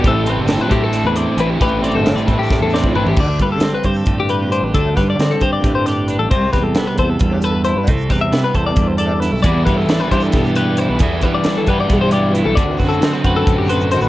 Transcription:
<<
  \new Staff \with { instrumentName = "Clean electric guitar" } { \time 7/8 \key d \mixolydian \tempo 4 = 134 a'8 b'16 a'8 b'16 g'16 a'8 b'16 d''8 b'16 g'16 | b'8 d''16 a'8 d''16 b'16 g'8 a'16 d''8 b'16 g'16 | d''8 b'16 a'8 b'16 c''16 a'8 g'16 b'8 c''16 b'16 | a'8 b'16 d''8 a'16 c''16 d''8 c''16 d''8 b'16 a'16 |
c''8 b'16 a'8 b'16 c''16 a'8 g'16 b'8 c''16 b'16 | a'8 b'16 e''8 b'16 c''16 d''8 c''16 d''8 b'16 a'16 | d''8 b'16 a'8 b'16 c''16 a'8 g'16 b'8 c''16 b'16 | a'8 b'16 d''8 a'16 b'16 d''8 c''16 d''8 b'16 a'16 |
d''8 b'16 a'8 b'16 c''16 a'8 g'16 b'8 c''16 b'16 | }
  \new Staff \with { instrumentName = "Clean electric guitar" } { \time 7/8 \key d \mixolydian << { g'8 c'8 d'8 c'8 d'8 c'8 d'8 | g'8 c'8 d'8 c'8 d'8 c'8 d'8~ | d'4 c'8 g'4 g'8 d'8~ | d'4 c'8 g'4 g'8 d'8 |
r4 b8 a'4 a'8 e'8 | r4 b8 a'4 a'8 e'8 | r4 d'8 g'4 g'8 e'8 | r4 d'8 g'4 g'8 e'8 |
r4 c'8 b'4 c''8 fis'8 | } \\ { a,4. a4. e8 | a,4. a4. e8 | d8 g4. a,4. | d8 g4. a,4. |
c8 g4. g,4. | c8 g4. g,4. | e8 g4. b,4. | e8 g4. b,4. |
d8 fis4. a,4. | } >> }
  \new Staff \with { instrumentName = "Overdriven electric guitar" } { \time 7/8 \key d \mixolydian <a, e a c' e'>8 <a c' e'>8 <a, e a c' e'>8 <a c' e'>4. <e a c' e'>8 | <a, e a c' e'>8 <a c' e'>8 <a, e a c' e'>8 <a c' e'>4. <e a c' e'>8 | r2. r8 | r2. r8 |
r2. r8 | r2. r8 | <e g b e'>4. <e g b e'>2 | <e g b e'>4. <e g b e'>2 |
<d a c' fis'>4. <d a c' fis'>2 | }
  \new Staff \with { instrumentName = "Fingered electric bass" } { \clef bass \time 7/8 \key d \mixolydian a,,8. g,,8 r16 a,8. e,8 r16 a,,8 | a,,8. g,,8 r16 a,8. e,8 r16 a,,8 | d,8 g,8 d16 r16 g,8 g,4~ g,16 a,,16 | d,8 g,8 d16 r16 g,8 g,4~ g,16 a,,16 |
c,8 e,8 c16 r16 e,8 e,4~ e,16 g,16 | c,8 e,8 c16 r16 e,8 e,4~ e,16 b,,16 | e,8 g,8 e16 r16 g,8 g,4~ g,16 b,,16 | e,8 g,8 e16 r16 g,8 g,4~ g,16 b,,16 |
d,8 fis,8 d16 r16 fis,8 fis,4~ fis,16 a,,16 | }
  \new DrumStaff \with { instrumentName = "Drums" } \drummode { \time 7/8 <hh bd>8 hh8 <hh sn>8 <hh bd>8 hh8 hh8 hh8 | <hh bd>8 hh8 <hh sn>8 <hh bd>8 <bd sn>8 sn16 bd16 tomfh16 tomfh16 | <cymc bd>8 <hh bd>8 <hh sn>8 <hh bd>8 <hh bd>8 hh8 hh8 | <hh bd>8 <hh bd sn>8 <hh sn>8 <hh bd>8 <hh bd>8 <hh sn>8 hh8 |
<hh bd>8 <hh bd sn>8 <hh sn>8 <hh bd>8 <hh bd>8 hh8 hh8 | <hh bd>8 <hh bd sn>8 <hh sn>8 <hh bd>8 <hh bd>8 hh8 <hh sn>8 | <hh bd>8 <hh bd>8 <hh sn>8 <hh bd>8 <hh bd sn>8 hh8 hh8 | <hh bd>8 <hh bd>8 <hh sn>8 <hh bd>8 <hh bd>8 hh8 hh8 |
<hh bd>8 <hh bd sn>8 <hh sn>8 <hh bd>8 <hh bd>8 hh8 hh8 | }
>>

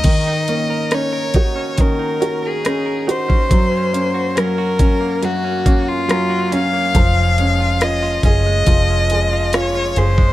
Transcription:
<<
  \new Staff \with { instrumentName = "Violin" } { \time 4/4 \key ees \dorian \tempo 4 = 70 ees''4 des''4 bes'8. aes'8. c''8~ | c''4 bes'4 ges'8. f'8. f''8~ | f''4 ees''8 ees''4. des''8 c''8 | }
  \new Staff \with { instrumentName = "Clean electric guitar" } { \time 4/4 \key ees \dorian ees16 ees'16 des'16 bes'16 ees'16 bes'16 ees'16 des'16 ees16 ees'16 des'16 bes'16 ees'16 bes'16 ees'16 des'16 | ges,16 des'16 bes16 ges'16 des'16 ges'16 des'16 bes16 ges,16 des'16 bes8 des'16 ges'16 des'16 bes16 | f16 des'16 aes16 f'16 des'16 f'16 des'16 aes16 f16 des'16 aes16 f'16 des'16 f'16 des'16 aes16 | }
  \new Staff \with { instrumentName = "Upright piano" } { \time 4/4 \key ees \dorian ees8 bes8 des'8 ges'8 des'8 ges'8 des'8 ges'8 | ges8 des'8 ges8 des'8 ges8 des'8 ges8 des'8 | f8 des'8 f'8 aes'8 f'8 aes'8 f'8 aes'8 | }
  \new Staff \with { instrumentName = "Fingered electric bass" } { \clef bass \time 4/4 \key ees \dorian r1 | r1 | f,,4. ges,,8 f,,4. ges,,8 | }
  \new DrumStaff \with { instrumentName = "Drums" } \drummode { \time 4/4 <cymc hh bd>8 hh8 <hh ss>8 <hh bd>8 <hh bd>8 hh8 <hh ss>8 <hh ss>16 bd16 | <hh bd>8 hh8 <hh ss>8 <hh bd>8 hh8 <hh bd>8 <hh ss>8 <hh ss>8 | <hh bd>8 hh8 <hh ss>8 <hh bd>8 <hh bd>8 hh8 <hh ss>8 <hh ss>16 bd16 | }
>>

